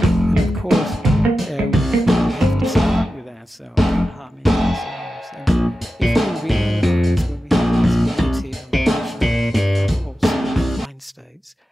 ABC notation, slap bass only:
X:1
M:4/4
L:1/16
Q:"Swing 16ths" 1/4=88
K:Fm
V:1 name="Slap bass" clef=bass
F,,,2 z4 A,,, z3 C,, z B,,, z G,,, z | F,,,2 z4 F,,,2 z2 F,,,2 z4 | B,,, z2 B,, z2 A,,2 F,,2 z2 B,,,2 B,,, z | C,, z2 C, z2 B,,2 G,,2 z2 C,,2 C,, z |]